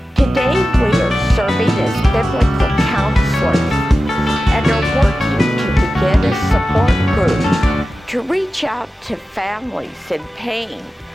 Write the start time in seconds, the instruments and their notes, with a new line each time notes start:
0.18 picked electric bass B1, clean electric guitar B2, kick, closed hi-hat
0.36 clean electric guitar B3 A4, closed hi-hat
0.46 picked electric bass B1
0.55 clean electric guitar A3 A4, closed hi-hat
0.73 picked electric bass B1, clean electric guitar D4, kick, closed hi-hat
0.92 picked electric bass B1, clean electric guitar A3 C#5, snare, closed hi-hat
1.10 clean electric guitar D3 D5, closed hi-hat
1.20 picked electric bass B1
1.30 clean electric guitar B3, kick, closed hi-hat
1.48 picked electric bass F#2, clean electric guitar A3 B4, snare, closed hi-hat
1.67 picked electric bass A2, clean electric guitar B2 A4, snare, closed hi-hat
1.86 clean electric guitar A3, closed hi-hat
1.95 picked electric bass A1, clean electric guitar B3
2.03 picked electric bass C#2, clean electric guitar C#3 E3 G3 A3 E4 G4, kick, closed hi-hat
2.23 picked electric bass G1, clean electric guitar A3 F#4, closed hi-hat
2.41 picked electric bass C#2, clean electric guitar G3, kick, snare, closed hi-hat
2.60 clean electric guitar D4 G4, kick, closed hi-hat
2.69 picked electric bass C#2, clean electric guitar E4
2.78 clean electric guitar G3 A4, snare, closed hi-hat
2.97 picked electric bass C#2, clean electric guitar E3, closed hi-hat
3.16 picked electric bass C#2, clean electric guitar A3 B4, kick, snare, closed hi-hat
3.34 clean electric guitar G3 C#5, closed hi-hat
3.43 picked electric bass E2
3.52 clean electric guitar B2, snare, closed hi-hat
3.70 picked electric bass C#2, clean electric guitar C#3 A4, closed hi-hat
3.91 picked electric bass D2, clean electric guitar D2, kick, closed hi-hat
4.09 clean electric guitar C#4 A4, closed hi-hat
4.18 picked electric bass D2
4.27 clean electric guitar G3 A4, closed hi-hat
4.36 clean electric guitar A3
4.47 picked electric bass D2, clean electric guitar F#4, kick, snare, closed hi-hat
4.64 picked electric bass D2, clean electric guitar G3 C#5, snare, closed hi-hat
4.73 clean electric guitar A3
4.82 clean electric guitar D3 D5, snare, closed hi-hat
4.93 picked electric bass D2
5.01 clean electric guitar C#4, kick, closed hi-hat
5.20 picked electric bass A1, clean electric guitar A3 C#5, closed hi-hat
5.38 clean electric guitar D2 B4, picked electric bass B2, snare, closed hi-hat
5.58 clean electric guitar C#4, closed hi-hat
5.68 picked electric bass C#2
5.76 clean electric guitar D2 A4, kick, snare
5.95 picked electric bass C#2, clean electric guitar C#4 F#4
6.02 high tom
6.13 picked electric bass F#2, clean electric guitar G3, kick
6.23 clean electric guitar A3
6.27 mid tom
6.32 clean electric guitar F#4 G4
6.42 picked electric bass F#2
6.51 clean electric guitar A3 A4, kick
6.69 picked electric bass D2, clean electric guitar D3
6.76 mid tom
6.88 picked electric bass F#2, clean electric guitar C#4 B4, kick, snare
7.00 mid tom
7.08 clean electric guitar A3 C#5
7.13 picked electric bass A1, floor tom
7.27 clean electric guitar D2, snare
7.40 snare
7.44 picked electric bass F#2, clean electric guitar C#4 A4
7.52 snare
7.63 picked electric bass D2, clean electric guitar D2 D3 A3 C#4 D5, kick, crash
7.67 clean electric guitar F#4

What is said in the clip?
Today we are serving as biblical counselors and are working to begin a support group to reach out to families in pain